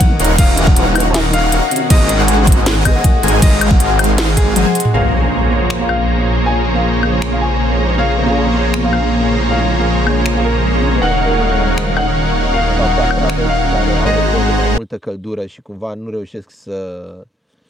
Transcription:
Already playing: ambient pad D#3 C#4 F#4, harp G#4 C#5 D#5 F#5, grand piano F#5
0.00 kick, closed hi-hat
0.10 harp A#4
0.19 detuned saw bass D#1, supersaw synth D#4 A#4 C#5 F5 F#5, harp C#5, closed hi-hat
0.24 closed hi-hat
0.29 harp D#5
0.38 detuned saw bass D#1, harp A#4, supersaw synth A#4 C#5 F#5, grand piano F5, kick, closed hi-hat, crash
0.48 harp A#4
0.57 harp D#5, closed hi-hat
0.67 harp F#5, kick
0.76 harp A#5, closed hi-hat
0.86 harp A#4
0.95 harp C#5, closed hi-hat, high woodblock
1.00 closed hi-hat
1.05 harp D#5
1.14 harp A#4, snare, closed hi-hat, crash
1.24 harp A#4
1.33 harp D#5, grand piano F5, closed hi-hat
1.43 harp F#5
1.52 detuned saw bass D#1, supersaw synth D#4 A#4 C#5 F5 F#5, harp A#5, closed hi-hat
1.62 harp A#4
1.71 harp C#5, closed hi-hat
1.76 closed hi-hat
1.81 harp D#5
1.90 detuned saw bass G#1, ambient pad C3 G#3, supersaw synth G#3 G#4 A#4 C5 F#5, harp G#4, grand piano D#5, kick, closed hi-hat, crash
2.00 harp G#4
2.09 harp D#5, closed hi-hat
2.19 harp F#5
2.28 harp G#5, closed hi-hat
2.38 harp G#4
2.47 harp C5, kick, closed hi-hat
2.52 closed hi-hat
2.57 harp D#5
2.66 harp G#4, snare, closed hi-hat, crash
2.76 harp G#4
2.85 detuned saw bass G#1, supersaw synth G#3 G#4 G#5, grand piano D#5, harp D#5, kick, closed hi-hat, high woodblock
2.95 harp F#5
3.04 harp G#5, kick, closed hi-hat
3.14 harp G#4
3.23 detuned saw bass G#1, supersaw synth G#3 G#4 A#4 C5 G#5, harp C5, closed hi-hat
3.28 closed hi-hat
3.33 harp D#5
3.42 detuned saw bass G#1, supersaw synth G#3 G#4 A#4, harp G#4, grand piano D#5, kick, closed hi-hat, crash
3.52 harp G#4
3.61 harp D#5, closed hi-hat, high woodblock
3.71 harp F#5, kick
3.80 harp G#5, closed hi-hat
3.90 harp G#4
3.99 harp C5, closed hi-hat, high woodblock
4.04 closed hi-hat
4.09 harp D#5
4.18 harp G#4, snare, closed hi-hat, crash
4.28 harp G#4
4.37 grand piano G#4, kick, closed hi-hat
4.47 harp D#5
4.56 detuned saw bass G#1, supersaw synth G#3 G#4 A#4 C5 G#5, harp F#5, closed hi-hat, high tom
4.66 harp C5, high tom
4.75 harp G#4, closed hi-hat
4.80 closed hi-hat
4.85 harp G#4, mid tom
4.93 detuned saw bass A#1, ambient pad C#3 A#3 G#4, felt piano A#3 F4 G#4 C#5, supersaw synth A#3 G#4 C5 C#5 A#5, grand piano F5, impact
5.22 felt piano A#3 F4 G#4 F5
5.50 felt piano A#3 F4 G#4 C#5
5.70 finger snap
5.79 felt piano A#3 F4 G#4 F5
5.89 grand piano F5, high woodblock
6.17 felt piano A#3 F4 G#4 C#5
6.45 felt piano A#3 F4 G#4 C#5, grand piano G#5
6.74 felt piano A#3 F4 G#4 F5
7.02 felt piano A#3 F4 G#4 C#5, high woodblock
7.22 finger snap
7.31 felt piano A#3 F4 G#4 F5
7.41 grand piano G#5
7.69 felt piano A#3 F4 G#4 C#5
7.97 ambient pad G#3, felt piano A#3 F4 G#4 C#5, supersaw synth A#3 G#4 C5 C#5 A#5, grand piano F5
8.26 felt piano A#3 F4 G#4 F5
8.54 felt piano A#3 F4 G#4 C#5
8.74 finger snap
8.83 felt piano A#3 F4 G#4 F5
8.93 grand piano F5, high woodblock
9.21 felt piano A#3 F4 G#4 C#5
9.49 felt piano A#3 F4 G#4 C#5, grand piano F5
9.78 felt piano A#3 F4 G#4 F5
10.06 felt piano A#3 F4 G#4 C#5, high woodblock
10.26 finger snap
10.35 felt piano A#3 F4 G#4 F5
10.44 grand piano A#4
10.73 felt piano A#3 F4 G#4 C#5
11.02 detuned saw bass D#1, ambient pad D#3 C#4 F#4, supersaw synth D#4 A#4 C#5 F5 F#5, harp A#4, grand piano F#5
11.21 harp D#5
11.30 harp F#5
11.40 harp A#5
11.50 harp A#4
11.59 harp C#5
11.68 harp D#5
11.78 harp A#4, finger snap
11.87 harp A#4
11.97 harp D#5, grand piano F#5, high woodblock
12.07 harp F#5
12.16 harp A#5
12.25 harp A#4
12.35 harp C#5
12.44 harp D#5
12.54 harp A#4, grand piano F5
12.63 harp A#4
12.73 harp D#5
12.83 harp F#5
12.92 harp A#5
13.01 harp A#4
13.11 harp C#5, high woodblock
13.20 harp D#5
13.30 finger snap
13.39 harp A#4
13.49 harp D#5, grand piano F5
13.58 harp F#5
13.68 harp A#5
13.77 harp A#4
13.87 harp C#5
13.96 harp D#5
14.05 detuned saw bass G#1, ambient pad C3 G#3 F#4, supersaw synth G#3 G#4 C5 F#5 A#5, harp G#4, grand piano D#5
14.15 harp G#4
14.24 harp D#5
14.34 harp F#5
14.43 harp G#5
14.53 harp G#4
14.62 harp C5
14.72 harp D#5

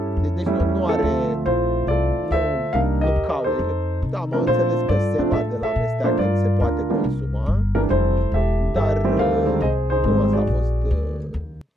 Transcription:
Already playing: upright bass G2, grand piano C#4 E4 G4 A4
0.17 upright bass F2
0.46 grand piano G3 A3 C#4 E4
0.60 upright bass E2
0.89 grand piano F3 A3 C4 E4 F4 A4
1.03 upright bass D2, grand piano F3 A3 C4 E5
1.46 upright bass A#1, grand piano E4 F4 C5
1.87 upright bass C2, grand piano F4 A4 D5
2.18 muted upright bass stroke
2.31 upright bass D2, grand piano A4 C5 E5
2.73 upright bass C2, grand piano G3 A#3 D4 D#4 A#4 F5
3.01 grand piano G4 A#4 D#5
3.16 upright bass D#2
3.44 grand piano D#4 A4 C5
3.59 upright bass F2
4.02 upright bass C3
4.33 grand piano F3 A3 C4 D4 A#4
4.46 upright bass A#2, grand piano F4 A4 C5
4.89 upright bass G2, grand piano F4 A4 D5
5.18 grand piano F3 A3 C4 D4, muted upright bass stroke
5.32 upright bass A2, grand piano A4 E5
5.61 grand piano A4 E5, muted upright bass stroke
5.76 upright bass A#2
6.04 grand piano F3 A3 A#3 D4 C5
6.18 upright bass G2, grand piano F4 A#4 D5
6.60 upright bass D2, grand piano D4 F4 A#4
6.90 grand piano E3 G3 A#3 D4
7.04 upright bass C2
7.46 upright bass G1
7.75 grand piano E3 G3 A3 D4 A#4
7.90 upright bass F1, grand piano E3 G3 A3 C4 E4 A4 C5
8.32 upright bass E1, grand piano G4 A4 E5
8.75 upright bass G1, grand piano G4 A4 E5
9.04 grand piano E3 G3 A3 C4
9.17 upright bass D2, grand piano A4 C5 F5
9.46 grand piano D#3 G3 G#3 C4
9.60 upright bass C2, grand piano G#4 C5 D#5
9.90 grand piano D#4 G#4 C5
10.04 upright bass G#1, grand piano D#3 G3 G#3 C4
10.33 grand piano F#4 G#4 D5
10.47 upright bass A#1
10.91 upright bass D2
11.34 upright bass D#2

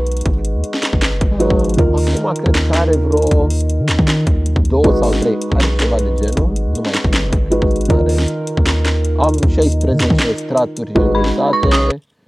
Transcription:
Already playing: 808-style bass B1, felt piano G#3 D#4 F#4 B4
0.07 closed hi-hat
0.12 closed hi-hat
0.17 closed hi-hat
0.21 closed hi-hat
0.26 808-style bass G#1, kick, closed hi-hat
0.45 closed hi-hat
0.55 808-style bass D#2
0.64 closed hi-hat
0.74 snare
0.83 snare, clap, closed hi-hat
0.93 808-style bass G#1, kick
1.02 snare, clap, closed hi-hat
1.12 808-style bass F#1
1.21 808-style bass G#1, kick, closed hi-hat
1.40 felt piano G#3 D#4 F#4 B4, closed hi-hat
1.50 808-style bass G#1, kick
1.59 closed hi-hat
1.64 closed hi-hat
1.69 closed hi-hat
1.74 felt piano D#3 D#4, closed hi-hat
1.78 808-style bass D#2, felt piano F4 A#4, kick, closed hi-hat
1.98 open hi-hat
2.08 snare
2.17 closed hi-hat
2.36 closed hi-hat
2.46 808-style bass D#2, kick
2.55 snare, clap, closed hi-hat
2.74 snare, clap, closed hi-hat
2.93 closed hi-hat
3.12 closed hi-hat
3.17 closed hi-hat
3.22 closed hi-hat
3.27 closed hi-hat
3.31 808-style bass D#2, kick, closed hi-hat
3.50 closed hi-hat, open hi-hat
3.61 closed hi-hat
3.70 closed hi-hat
3.80 808-style bass D#3
3.89 808-style bass D#2, snare, clap, closed hi-hat
3.99 808-style bass D#3, kick
4.08 snare, clap, closed hi-hat
4.27 808-style bass D#2, kick, closed hi-hat
4.46 closed hi-hat
4.56 808-style bass D#2, kick
4.65 closed hi-hat
4.84 808-style bass G#1, felt piano G#3 D#4 F#4 B4, kick, closed hi-hat
5.03 open hi-hat
5.14 snare
5.22 closed hi-hat
5.42 closed hi-hat
5.52 808-style bass B1, kick
5.61 snare, clap, closed hi-hat
5.80 snare, clap, closed hi-hat
5.99 closed hi-hat
6.18 closed hi-hat
6.23 closed hi-hat
6.28 closed hi-hat
6.33 closed hi-hat
6.37 808-style bass G#1, kick, closed hi-hat
6.56 closed hi-hat
6.66 808-style bass D#2
6.75 closed hi-hat
6.86 snare
6.94 snare, clap, closed hi-hat
7.04 808-style bass G#1, kick
7.13 snare, clap, closed hi-hat
7.24 808-style bass F#1
7.33 808-style bass G#1, kick, closed hi-hat
7.51 felt piano G#3 D#4 F#4 B4, closed hi-hat
7.62 808-style bass G#1, kick
7.71 closed hi-hat
7.76 closed hi-hat
7.81 closed hi-hat
7.85 felt piano D#3 D#4, closed hi-hat
7.90 808-style bass D#2, felt piano F4 A#4, kick, closed hi-hat
8.09 open hi-hat
8.19 snare
8.28 closed hi-hat
8.47 closed hi-hat
8.57 808-style bass D#2, kick
8.66 snare, clap, closed hi-hat
8.85 snare, clap, closed hi-hat
9.05 closed hi-hat
9.24 closed hi-hat
9.29 closed hi-hat
9.34 closed hi-hat
9.38 closed hi-hat
9.43 808-style bass D#2, kick, closed hi-hat
9.62 closed hi-hat, open hi-hat
9.72 closed hi-hat
9.81 closed hi-hat
9.91 808-style bass D#3
10.00 808-style bass D#2, snare, clap, closed hi-hat
10.10 808-style bass D#3, kick
10.19 snare, clap, closed hi-hat
10.38 closed hi-hat
10.57 closed hi-hat
10.77 closed hi-hat
10.95 808-style bass G#1, felt piano G#3 D#4 F#4 B4, kick
11.15 synth bell B5
11.25 snare
11.53 synth bell C#6
11.63 808-style bass B1, kick
11.72 synth bell D#6, snare, clap

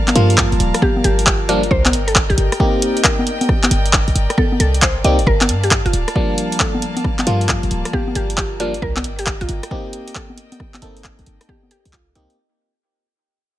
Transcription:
Already playing: fm electric piano F3 G3 A#3 D4, violin section A#4 D5 F5 A5
0.08 clap, closed hi-hat, high conga
0.15 808-style bass G2, fm electric piano F3 G3 A#3 F4, closed hi-hat
0.30 closed hi-hat
0.38 kick, cross-stick, clap
0.52 808-style bass F1, closed hi-hat
0.60 808-style bass D1, closed hi-hat
0.74 cross-stick, closed hi-hat
0.82 synth pluck G4, kick, high conga
0.97 high conga
1.04 808-style bass G1, synth pluck G4, closed hi-hat
1.19 closed hi-hat
1.26 synth pluck G4, kick, clap, closed hi-hat
1.49 fm electric piano F3 G3 A#3 D4, synth pluck F4, closed hi-hat
1.63 closed hi-hat
1.71 808-style bass C2, synth pluck C5, violin section D5 D#5 G5, kick
1.86 clap, closed hi-hat, high conga
1.93 808-style bass G1, closed hi-hat
2.08 synth pluck A4, closed hi-hat
2.15 kick, cross-stick, clap
2.30 808-style bass A#1, synth pluck G4, closed hi-hat
2.38 808-style bass G1, closed hi-hat
2.52 cross-stick, closed hi-hat
2.60 fm electric piano A#3 C4 D#4 G4, kick
2.82 closed hi-hat
2.97 closed hi-hat
3.04 synth pluck A#4, kick, clap, closed hi-hat
3.19 high conga
3.27 closed hi-hat
3.41 closed hi-hat, high conga
3.49 kick, cross-stick
3.64 clap, closed hi-hat, high conga
3.71 808-style bass G1, closed hi-hat
3.86 closed hi-hat
3.93 kick, cross-stick, clap
4.08 808-style bass A#1, closed hi-hat
4.15 808-style bass G1, closed hi-hat
4.30 cross-stick, closed hi-hat
4.38 synth pluck A4, kick, high conga
4.52 high conga
4.60 808-style bass C2, synth pluck A4, closed hi-hat
4.74 closed hi-hat
4.82 synth pluck C5, kick, clap, closed hi-hat
4.96 808-style bass G1
5.04 808-style bass C2, fm electric piano A#3 C4 D#4 G4, synth pluck D5, closed hi-hat
5.19 808-style bass G1, closed hi-hat
5.27 808-style bass G1, violin section A#3 F5 A5, synth pluck A#4, kick
5.41 clap, closed hi-hat, high conga
5.49 808-style bass G2, closed hi-hat
5.63 synth pluck G4, closed hi-hat
5.71 kick, cross-stick, clap
5.86 808-style bass F1, synth pluck F4, closed hi-hat
5.93 808-style bass D1, closed hi-hat
6.08 cross-stick, closed hi-hat
6.16 fm electric piano F3 G3 A#3 D4, kick
6.38 closed hi-hat
6.52 closed hi-hat
6.60 synth pluck A4, kick, clap, closed hi-hat
6.74 high conga
6.82 closed hi-hat
6.97 closed hi-hat, high conga
7.04 kick, cross-stick
7.19 clap, closed hi-hat, high conga
7.27 808-style bass G2, fm electric piano F3 G3 A#3 F4, closed hi-hat
7.41 closed hi-hat
7.49 kick, cross-stick, clap
7.63 808-style bass F1, closed hi-hat
7.71 808-style bass D1, closed hi-hat
7.85 cross-stick, closed hi-hat
7.93 synth pluck G4, kick, high conga
8.08 high conga
8.15 808-style bass G1, synth pluck G4, closed hi-hat
8.30 closed hi-hat
8.38 synth pluck G4, kick, clap, closed hi-hat
8.60 fm electric piano F3 G3 A#3 D4, synth pluck F4, closed hi-hat
8.74 closed hi-hat
8.82 808-style bass C2, synth pluck A#4, violin section D#5 G5, kick
8.97 clap, closed hi-hat, high conga
9.04 808-style bass G1, closed hi-hat
9.19 synth pluck G4, closed hi-hat
9.27 kick, cross-stick, clap
9.41 808-style bass A#1, synth pluck F4, closed hi-hat
9.49 808-style bass G1, closed hi-hat
9.63 cross-stick, closed hi-hat
9.71 fm electric piano A#3 C4 D#4 G4, kick
9.93 closed hi-hat
10.08 closed hi-hat
10.15 synth pluck A4, kick, clap, closed hi-hat
10.30 high conga
10.38 closed hi-hat
10.52 closed hi-hat, high conga
10.60 kick, cross-stick
10.74 clap, closed hi-hat, high conga
10.82 808-style bass G1, fm electric piano A#3 C4 D#4 A4, closed hi-hat
10.97 closed hi-hat
11.04 kick, cross-stick, clap
11.19 808-style bass A#1, closed hi-hat
11.26 808-style bass G1, closed hi-hat
11.41 cross-stick, closed hi-hat
11.49 synth pluck G4, kick, high conga
11.63 high conga
11.71 synth pluck G4, closed hi-hat
11.85 808-style bass C2, closed hi-hat
11.93 synth pluck F4, kick, clap, closed hi-hat
12.15 808-style bass C2, fm electric piano A#3 C4 D#4 G4, synth pluck D#4, closed hi-hat
12.30 closed hi-hat

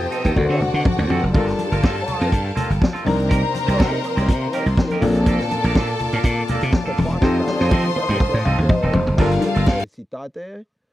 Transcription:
Already playing: grand piano F3 C4 D#4 G4 A4, string section G4 C5 F5 G5 A5 D#6
0.01 muted clean electric guitar stroke
0.11 clean electric guitar C4 D#4 A4, closed hi-hat
0.24 slap bass D#2, clean electric guitar C4 D#4 A4, kick, closed hi-hat
0.35 slap bass D2, grand piano D3 D4 F#4 A4 A#4, string section F#4 C5 F#5 A5 D6, muted clean electric guitar stroke, kick, high tom
0.45 grand piano C5
0.49 slap bass D3, clean electric guitar C4 F#4 A4
0.61 muted clean electric guitar stroke, mid tom, low conga
0.74 slap bass D3, muted clean electric guitar stroke
0.85 kick, mid tom, high conga
0.98 slap bass D2, muted clean electric guitar stroke, mid tom, high conga
1.10 slap bass F2, clean electric guitar C4 F#4 A4, floor tom, high conga
1.23 slap bass F#1, muted clean electric guitar stroke, floor tom
1.33 slap bass G1, grand piano G3 D4 F4 A4 A#4, clean electric guitar A#3 F4 A4, string section A4 F5 G5 A5, kick, crash, muted conga
1.46 muted clean electric guitar stroke, snare, closed hi-hat
1.59 muted clean electric guitar stroke, closed hi-hat, muted conga
1.72 slap bass G1, clean electric guitar A#3 F4 A#4, closed hi-hat
1.83 slap bass G2, clean electric guitar A#3 F4 A4, kick, snare, high conga
1.96 muted clean electric guitar stroke
2.06 muted clean electric guitar stroke, closed hi-hat, low conga
2.20 slap bass F2, clean electric guitar A#3 F4 A#4, closed hi-hat
2.32 slap bass G2, kick, closed hi-hat
2.45 muted clean electric guitar stroke
2.55 clean electric guitar A#3 F4 A4, closed hi-hat, muted conga, low conga
2.69 slap bass G1, muted clean electric guitar stroke, closed hi-hat
2.80 muted clean electric guitar stroke, kick, snare, high conga
2.93 clean electric guitar A#3 F4 A4, closed hi-hat, high conga
3.05 slap bass C2, grand piano C3 C4 D4 D#4 A#4, string section A#3 A#4 C5 A#5 C6, muted clean electric guitar stroke, open hi-hat, high conga
3.18 muted clean electric guitar stroke, closed hi-hat
3.29 clean electric guitar D#4 G4 A#4, kick, closed hi-hat, muted conga
3.42 muted clean electric guitar stroke
3.54 muted clean electric guitar stroke, closed hi-hat, muted conga
3.67 slap bass C2, clean electric guitar D#4 G4 C5, closed hi-hat
3.78 slap bass C3, clean electric guitar D#4 G4 A#4, kick, snare, high conga
3.91 muted clean electric guitar stroke
4.04 muted clean electric guitar stroke, closed hi-hat
4.16 slap bass C2, clean electric guitar D#4 G4 C5, closed hi-hat
4.29 slap bass C3, muted clean electric guitar stroke, kick, closed hi-hat
4.42 muted clean electric guitar stroke
4.53 clean electric guitar D#4 G4 A#4, closed hi-hat
4.66 slap bass C2, muted clean electric guitar stroke, closed hi-hat
4.77 muted clean electric guitar stroke, kick, snare, high conga
4.90 clean electric guitar D#4 G4 A#4, closed hi-hat, high conga
5.01 slap bass A#1, grand piano A#2 A#3 C4 D4 A4, string section A4 F5 A5 D6, muted clean electric guitar stroke, open hi-hat, high conga
5.15 muted clean electric guitar stroke, closed hi-hat
5.26 clean electric guitar A#3 D4 A4, kick, closed hi-hat, muted conga
5.40 muted clean electric guitar stroke, snare, closed hi-hat
5.51 muted clean electric guitar stroke, closed hi-hat, muted conga
5.64 slap bass A#1, clean electric guitar A#3 D4 A#4, closed hi-hat
5.75 slap bass A#2, clean electric guitar A#3 D4 A4, kick, snare, high conga
5.88 muted clean electric guitar stroke, closed hi-hat
5.99 muted clean electric guitar stroke, closed hi-hat, low conga
6.12 slap bass A2, clean electric guitar A#3 D4 A#4, closed hi-hat
6.24 slap bass A#2, kick, closed hi-hat
6.39 muted clean electric guitar stroke
6.48 clean electric guitar A#3 D4 A4, closed hi-hat, muted conga, low conga
6.61 slap bass C3, muted clean electric guitar stroke, closed hi-hat
6.73 muted clean electric guitar stroke, kick, snare, high conga
6.86 clean electric guitar A#3 D4 A4, high conga
6.98 slap bass E1, muted clean electric guitar stroke, open hi-hat, high conga
7.10 muted clean electric guitar stroke, closed hi-hat
7.21 slap bass F2, grand piano F3 C4 D#4 G4 A4, clean electric guitar C4 D#4, string section C5 C6 D#6, kick, snare, muted conga
7.25 clean electric guitar A4
7.36 muted clean electric guitar stroke
7.47 muted clean electric guitar stroke, snare, muted conga
7.60 slap bass F2, clean electric guitar C4 D#4 C5, snare
7.71 slap bass F3, clean electric guitar C4 D#4 A4, kick, high tom, high conga
7.85 muted clean electric guitar stroke
7.96 muted clean electric guitar stroke, high tom
8.09 slap bass G2, clean electric guitar C4 D#4 C5, mid tom
8.20 kick, mid tom
8.34 slap bass A2, muted clean electric guitar stroke
8.45 slap bass C2, clean electric guitar C4 D#4 A4, grand piano F5, mid tom
8.58 slap bass D#2, muted clean electric guitar stroke, mid tom
8.69 grand piano D#5, muted clean electric guitar stroke, kick, mid tom, high conga
8.82 slap bass E1, clean electric guitar C4 D#4 A4, high conga
8.93 slap bass F1, grand piano C5, muted clean electric guitar stroke, floor tom, high conga
9.07 slap bass F#1, muted clean electric guitar stroke, floor tom
9.17 slap bass G1, grand piano G3 D4 F4 A4 A#4, clean electric guitar A#3 F4 A4, string section F4 F5 G5 A5, kick, crash, muted conga
9.32 muted clean electric guitar stroke, closed hi-hat
9.42 muted clean electric guitar stroke, closed hi-hat, muted conga
9.55 slap bass G1, clean electric guitar A#3 F4 A4, closed hi-hat
9.66 slap bass G2, muted clean electric guitar stroke, kick, snare, high conga
9.80 muted clean electric guitar stroke, closed hi-hat

